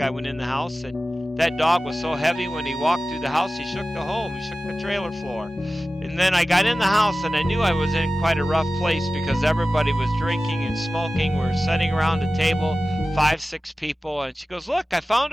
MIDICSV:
0, 0, Header, 1, 4, 480
1, 0, Start_track
1, 0, Tempo, 925926
1, 20, Time_signature, 4, 2, 24, 8
1, 6914, End_track
2, 0, Start_track
2, 0, Title_t, "Violin"
2, 0, Program_c, 0, 40
2, 752, Note_on_c, 0, 78, 67
2, 983, Note_on_c, 0, 80, 77
2, 991, Note_off_c, 0, 78, 0
2, 1224, Note_on_c, 0, 82, 90
2, 1232, Note_off_c, 0, 80, 0
2, 1707, Note_on_c, 0, 80, 78
2, 1714, Note_off_c, 0, 82, 0
2, 3144, Note_off_c, 0, 80, 0
2, 3391, Note_on_c, 0, 83, 81
2, 3877, Note_on_c, 0, 82, 96
2, 3885, Note_off_c, 0, 83, 0
2, 4352, Note_off_c, 0, 82, 0
2, 4362, Note_on_c, 0, 82, 88
2, 4840, Note_on_c, 0, 83, 95
2, 4848, Note_off_c, 0, 82, 0
2, 5330, Note_on_c, 0, 81, 77
2, 5338, Note_off_c, 0, 83, 0
2, 5345, Note_on_c, 0, 83, 67
2, 5353, Note_off_c, 0, 81, 0
2, 5384, Note_on_c, 0, 81, 83
2, 5392, Note_off_c, 0, 83, 0
2, 5445, Note_on_c, 0, 80, 83
2, 5453, Note_off_c, 0, 81, 0
2, 5810, Note_on_c, 0, 78, 86
2, 5817, Note_off_c, 0, 80, 0
2, 6273, Note_off_c, 0, 78, 0
2, 6279, Note_on_c, 0, 78, 80
2, 6764, Note_on_c, 0, 79, 88
2, 6772, Note_off_c, 0, 78, 0
2, 6914, Note_off_c, 0, 79, 0
2, 6914, End_track
3, 0, Start_track
3, 0, Title_t, "Tine electric piano"
3, 0, Program_c, 1, 4
3, 0, Control_c, 1, 64, 127
3, 2, Note_on_c, 1, 59, 67
3, 9, Note_on_c, 1, 35, 58
3, 9, Note_on_c, 1, 66, 64
3, 10, Note_on_c, 1, 47, 61
3, 15, Note_on_c, 1, 74, 72
3, 27, Control_c, 1, 64, 0
3, 103, Control_c, 1, 64, 127
3, 419, Note_off_c, 1, 59, 0
3, 423, Note_off_c, 1, 66, 0
3, 425, Note_off_c, 1, 74, 0
3, 484, Note_on_c, 1, 59, 67
3, 490, Note_on_c, 1, 66, 60
3, 492, Note_on_c, 1, 74, 74
3, 900, Note_off_c, 1, 59, 0
3, 902, Note_off_c, 1, 66, 0
3, 904, Note_off_c, 1, 74, 0
3, 971, Note_on_c, 1, 59, 53
3, 973, Note_on_c, 1, 66, 49
3, 976, Note_on_c, 1, 74, 57
3, 1382, Note_off_c, 1, 59, 0
3, 1383, Note_off_c, 1, 66, 0
3, 1384, Note_off_c, 1, 74, 0
3, 1456, Note_on_c, 1, 66, 52
3, 1457, Note_on_c, 1, 59, 59
3, 1463, Note_on_c, 1, 74, 62
3, 1864, Note_off_c, 1, 59, 0
3, 1864, Note_off_c, 1, 66, 0
3, 1868, Note_off_c, 1, 74, 0
3, 1909, Note_off_c, 1, 35, 0
3, 1910, Note_off_c, 1, 47, 0
3, 1930, Note_on_c, 1, 56, 59
3, 1933, Note_on_c, 1, 49, 50
3, 1933, Note_on_c, 1, 66, 52
3, 1935, Note_on_c, 1, 37, 49
3, 1942, Control_c, 1, 64, 0
3, 1942, Note_on_c, 1, 73, 62
3, 2035, Control_c, 1, 64, 127
3, 2341, Note_off_c, 1, 56, 0
3, 2343, Note_off_c, 1, 66, 0
3, 2347, Note_off_c, 1, 73, 0
3, 2404, Note_on_c, 1, 56, 64
3, 2410, Note_on_c, 1, 66, 60
3, 2416, Note_on_c, 1, 73, 68
3, 2820, Note_off_c, 1, 56, 0
3, 2823, Note_off_c, 1, 66, 0
3, 2825, Note_off_c, 1, 73, 0
3, 2875, Note_off_c, 1, 49, 0
3, 2876, Note_off_c, 1, 37, 0
3, 2886, Note_on_c, 1, 53, 65
3, 2891, Note_on_c, 1, 63, 58
3, 2892, Note_on_c, 1, 37, 55
3, 2892, Note_on_c, 1, 73, 69
3, 2894, Note_on_c, 1, 49, 55
3, 2904, Control_c, 1, 64, 0
3, 2992, Control_c, 1, 64, 127
3, 3302, Note_off_c, 1, 53, 0
3, 3305, Note_off_c, 1, 63, 0
3, 3305, Note_off_c, 1, 73, 0
3, 3368, Note_on_c, 1, 53, 66
3, 3375, Note_on_c, 1, 63, 61
3, 3380, Note_on_c, 1, 73, 70
3, 3785, Note_off_c, 1, 53, 0
3, 3788, Note_off_c, 1, 63, 0
3, 3791, Note_off_c, 1, 73, 0
3, 3840, Note_off_c, 1, 37, 0
3, 3840, Note_off_c, 1, 49, 0
3, 3855, Note_on_c, 1, 54, 80
3, 3859, Note_on_c, 1, 65, 75
3, 3860, Note_on_c, 1, 42, 56
3, 3862, Note_on_c, 1, 30, 57
3, 3866, Note_on_c, 1, 70, 90
3, 3870, Control_c, 1, 64, 0
3, 3959, Control_c, 1, 64, 127
3, 4269, Note_off_c, 1, 54, 0
3, 4271, Note_off_c, 1, 65, 0
3, 4274, Note_off_c, 1, 70, 0
3, 4340, Note_on_c, 1, 54, 59
3, 4342, Note_on_c, 1, 65, 57
3, 4349, Note_on_c, 1, 70, 69
3, 4546, Note_off_c, 1, 54, 0
3, 4547, Note_off_c, 1, 65, 0
3, 4551, Note_off_c, 1, 70, 0
3, 4579, Note_on_c, 1, 54, 54
3, 4584, Note_on_c, 1, 65, 51
3, 4588, Note_on_c, 1, 73, 58
3, 4786, Note_off_c, 1, 54, 0
3, 4788, Note_off_c, 1, 65, 0
3, 4790, Note_off_c, 1, 73, 0
3, 4802, Note_off_c, 1, 42, 0
3, 4803, Note_off_c, 1, 30, 0
3, 4818, Note_on_c, 1, 57, 64
3, 4821, Note_on_c, 1, 33, 52
3, 4825, Note_on_c, 1, 45, 51
3, 4825, Note_on_c, 1, 61, 56
3, 4828, Note_on_c, 1, 71, 65
3, 4832, Control_c, 1, 64, 0
3, 4909, Control_c, 1, 64, 127
3, 5229, Note_off_c, 1, 57, 0
3, 5233, Note_off_c, 1, 61, 0
3, 5234, Note_off_c, 1, 71, 0
3, 5303, Note_on_c, 1, 57, 62
3, 5308, Note_on_c, 1, 61, 60
3, 5311, Note_on_c, 1, 71, 71
3, 5711, Note_off_c, 1, 57, 0
3, 5713, Note_off_c, 1, 61, 0
3, 5715, Note_off_c, 1, 71, 0
3, 5760, Note_off_c, 1, 33, 0
3, 5762, Note_off_c, 1, 45, 0
3, 5777, Note_on_c, 1, 53, 74
3, 5778, Note_on_c, 1, 54, 80
3, 5781, Note_on_c, 1, 30, 60
3, 5781, Note_on_c, 1, 42, 55
3, 5785, Note_on_c, 1, 70, 96
3, 5789, Control_c, 1, 64, 0
3, 5878, Control_c, 1, 64, 127
3, 6186, Note_off_c, 1, 53, 0
3, 6186, Note_off_c, 1, 54, 0
3, 6190, Note_off_c, 1, 70, 0
3, 6251, Note_on_c, 1, 54, 63
3, 6257, Note_on_c, 1, 53, 58
3, 6260, Note_on_c, 1, 70, 72
3, 6458, Note_off_c, 1, 54, 0
3, 6462, Note_off_c, 1, 53, 0
3, 6463, Note_off_c, 1, 70, 0
3, 6486, Note_on_c, 1, 54, 58
3, 6490, Note_on_c, 1, 53, 50
3, 6497, Note_on_c, 1, 70, 62
3, 6695, Note_off_c, 1, 54, 0
3, 6697, Note_off_c, 1, 53, 0
3, 6700, Note_off_c, 1, 70, 0
3, 6715, Note_off_c, 1, 30, 0
3, 6715, Note_off_c, 1, 42, 0
3, 6724, Note_on_c, 1, 55, 58
3, 6726, Note_on_c, 1, 31, 56
3, 6729, Note_on_c, 1, 43, 55
3, 6730, Note_on_c, 1, 63, 54
3, 6737, Note_on_c, 1, 70, 69
3, 6743, Control_c, 1, 64, 0
3, 6847, Control_c, 1, 64, 127
3, 6914, Note_off_c, 1, 31, 0
3, 6914, Note_off_c, 1, 43, 0
3, 6914, Note_off_c, 1, 55, 0
3, 6914, Note_off_c, 1, 63, 0
3, 6914, Note_off_c, 1, 70, 0
3, 6914, End_track
4, 0, Start_track
4, 0, Title_t, "Fretless electric bass"
4, 0, Program_c, 2, 35
4, 3858, Note_on_c, 2, 30, 84
4, 4801, Note_off_c, 2, 30, 0
4, 4825, Note_on_c, 2, 33, 91
4, 5283, Note_off_c, 2, 33, 0
4, 5306, Note_on_c, 2, 45, 76
4, 5523, Note_off_c, 2, 45, 0
4, 5542, Note_on_c, 2, 45, 71
4, 5761, Note_off_c, 2, 45, 0
4, 5787, Note_on_c, 2, 30, 83
4, 6718, Note_off_c, 2, 30, 0
4, 6742, Note_on_c, 2, 31, 96
4, 6914, Note_off_c, 2, 31, 0
4, 6914, End_track
0, 0, End_of_file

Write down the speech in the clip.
I went in the house and that dog was so heavy when he walked through the house, he shook the home, he shook the trailer floor. And then I got in the house and I knew I was in quite a rough place because everybody was drinking and smoking. We were sitting around a table, five, six people, and she goes, Look, I found